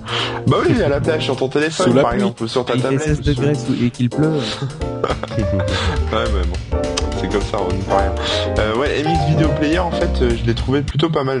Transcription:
0.07 A#2, closed hi-hat
0.19 A#3 C4 D#4 F4 G4, closed hi-hat
0.47 closed hi-hat
0.64 closed hi-hat
0.76 C3, closed hi-hat
0.93 A#2
1.04 A#3 C4 D#4 F4 G4, closed hi-hat
1.22 closed hi-hat
1.33 closed hi-hat
1.62 closed hi-hat
1.80 A#3 C4 D#4 F#4 G#4
1.90 closed hi-hat
2.19 closed hi-hat
2.37 closed hi-hat
2.49 closed hi-hat
2.78 A#3 C4 D4 F4 A4, closed hi-hat
3.07 C#3, closed hi-hat
3.25 B2
3.36 A3 B3 D4 F4 G4, closed hi-hat
3.54 closed hi-hat
3.65 closed hi-hat
3.94 closed hi-hat
4.11 A3 C4 D#4 F4 G4, closed hi-hat
4.23 closed hi-hat
4.52 closed hi-hat
4.70 closed hi-hat
4.80 A#2 C4 D4 F4 A4, kick, ride
5.10 A2, kick, hi-hat pedal, ride
5.28 C#5, ride
5.39 G2 D5, kick, ride
5.59 C5
5.67 F2 A#4, kick, snare, hi-hat pedal, ride
5.85 A4, kick, ride
5.96 D#2, kick, ride
6.01 G4
6.17 C5
6.25 C2, kick, hi-hat pedal, ride
6.43 ride
6.54 A1, kick, ride
6.71 C4 D4 F#4 A4 D5, kick
6.76 D4 F#4 A4
6.83 F#1 C4 F#4 A4 C5, kick, snare, hi-hat pedal, ride
6.98 G#4, kick, ride
7.03 A3 D4 F#4 A4
7.12 G1 A#3 A#4, ride
7.16 F4 G4
7.30 snare
7.41 A1, kick, hi-hat pedal, ride
7.58 A3 D4 F4 A4, ride
7.70 A#1, kick, ride
7.79 snare
7.87 A#3 D4 F4 G4 A4 A#4 D5 G5, snare
7.98 D2 F4 A#4 D5 F5, kick, hi-hat pedal, ride
8.17 D4 A4 A#4 D5, ride
8.27 F2 D#5, kick, ride
8.31 D#4 G#4 C5
8.45 G#3 C4 D#4 G4
8.56 G#2, kick, hi-hat pedal, ride
8.75 D4 D5, muted upright bass stroke, ride
8.86 A#2, kick, ride
9.04 G4 G5, ride
9.14 F2, kick, hi-hat pedal, ride
9.19 F4 A#4 D5 F5
9.32 G3 A#3 C4 F4
9.37 D4 G#4 A#4 D5
9.43 D#2 A#4, kick, ride
9.47 D#4 C5 D#5
9.72 D2, kick, hi-hat pedal, ride
9.91 G3 A#3 C4 D4 F4 D5
10.01 C2, kick, ride
10.30 A#1, kick, hi-hat pedal, ride
10.59 G#1, kick, ride
10.88 D#2, kick, hi-hat pedal, ride

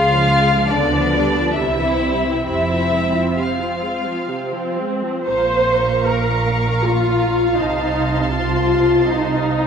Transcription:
Already playing: C#2 C#3 G#3 F4 F5
0.11 F3
0.32 C#3
0.53 F3
0.72 D2 D3 B3 D4 D5
0.95 F3
1.16 G3
1.37 F3
1.56 C2 C3 C4 E4 E5
1.79 E3
2.01 G3
2.24 E3
2.45 F1 F2 C3 E4 E5
2.70 F3
2.91 G#3
3.13 F3
3.36 C3 F4 F5
3.59 F3
3.81 G#3
4.04 F3
4.27 C3 C4
4.52 F3
4.78 G#3
5.02 F3
5.26 A#1 A#2 C5 F5 A#5 C#6
6.06 A#4
6.83 F4
7.58 C2 C3 D#4 A5 C6
8.33 F4
9.08 D#4

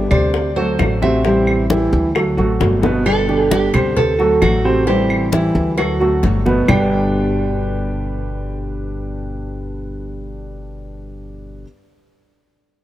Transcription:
Already playing: D3 G3 B3 G4
0.11 D2 C3 C5 D5, high conga, low conga, claves
0.34 muted nylon-string guitar stroke, high bongo, high conga
0.56 F#3 A3 C4 F#4 A4 C5, high conga
0.79 A1 D3 A3 C4 F#4, high bongo, low bongo, high conga, claves
1.02 C3 A3 C4 F#4 C5 E5, high conga
1.24 C3 E3 G3 C4 E4 C5, high bongo, high conga
1.47 high bongo, high conga, claves
1.70 E3 G3 C4 E4 G4, high bongo, high conga
1.93 D2, high conga
2.15 F#3 F#4 A4, muted nylon-string guitar stroke, high bongo, high conga, claves
2.37 A1 F#3 A3 C4 F#4 A4, high bongo, high conga
2.60 G1 D3 A3 C4 F#4, high bongo, low bongo, high conga
2.82 B2 A3 B3 C4 F#4 B4, high bongo, high conga
3.05 B2 D3 G3 B3 G4 A4, cowbell, high conga, claves
3.29 D3 D4 G4, high conga
3.50 D3 G3 B3 G4, cowbell, high conga
3.74 D2 C3 C5, cowbell, high conga, low conga, claves
3.96 A4, muted nylon-string guitar stroke, cowbell, high conga, low conga
4.19 F#3 A3 C4 F#4 A4, high conga
4.41 A1 D3 A3 C4 F#4, cowbell, high conga, claves
4.64 C3 A3 C4 F#4 C5
4.87 C3 E3 G3 C4 E4 G4 C5, cowbell, high conga
5.10 high conga, claves
5.32 E3 G3 C4 E4 G4, cowbell, high conga
5.55 D2, high conga
5.77 F#3 F#4 A4, muted nylon-string guitar stroke, cowbell, high conga, claves
6.00 F#3 A3 C4 F#4 A4, high conga
6.23 G1 D3 A3 C4 F#4, cowbell, high conga
6.45 B2 A3 B3 C4 F#4 B4, high conga
6.67 G1 G2 B2 D3 G3 B3 D4 G4 B4 D5 G5, low bongo, low conga, claves

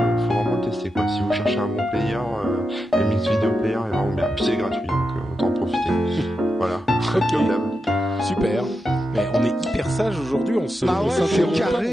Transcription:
Already playing: A#1 A#2 F5
0.30 G#5
0.45 F#3 C#4 D#4 F4
0.95 G#2 F#5
1.30 D#5
1.45 G#3 B3 F#4 D#5
1.78 F5
1.94 C#2
2.44 B3 C#4 D#4 F4
2.93 F#2 A#3 D#5
3.26 C#5
3.41 G#3 A#3 D#4 F4 F#4
3.91 C#2 F#5
4.17 D5
4.22 D#5
4.40 G#3 A#3 D#4 F4 F#4
4.71 F5
4.89 C2 C6
5.39 A#3 C4 D4 D#4 F4
5.74 G#5
5.89 F2 A3
6.38 A3 C#4 D#4 F4
6.88 A#1 A5
7.21 A5
7.38 A3 A#3 C4 D4 E4
7.87 G2 F5
8.19 G#5
8.37 G3 G#3 B3 F4
8.86 C2 F#5
9.18 D#5
9.34 A#3 C4 D#4 D#5
9.66 E5
9.85 C2
10.33 A#3 C4 E4
10.82 F2
11.17 G4
11.31 F3 G3 G#3 D#4
11.35 G#4
11.65 B4

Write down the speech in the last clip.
faut vraiment le tester quoi. Si vous cherchez un bon player MX Video Player est vraiment bien. Puis c'est gratuit, donc euh, autant en profiter. voilà. Ok. Super. Mais on est hyper sage aujourd'hui, on se, ah on s'interrompt pas.